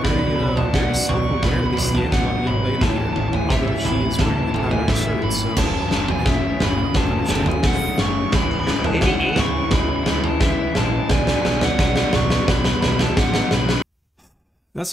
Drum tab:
CC |----------------|----------------|x---------------|----------------|
SD |o---o---o---o---|o---o---o---o---|o-o-o-o-o-o-o-o-|o-o-o-o-o-o-o-o-|
T2 |------o-------o-|-----oo-----o-o-|------o-------o-|------o-------o-|
FT |o--o--o-o-oo----|o-oo--o-o-oo----|o--o--o-o-oo----|o--o--o-o-oo----|
BD |o---o---o---o---|o---o---o---o---|o---o---o---o---|o---o---o---o---|

CC |----------------|
SD |oooooooooooooooo|
T2 |------o-------o-|
FT |o--o--o-o-oo----|
BD |o---o---o---o---|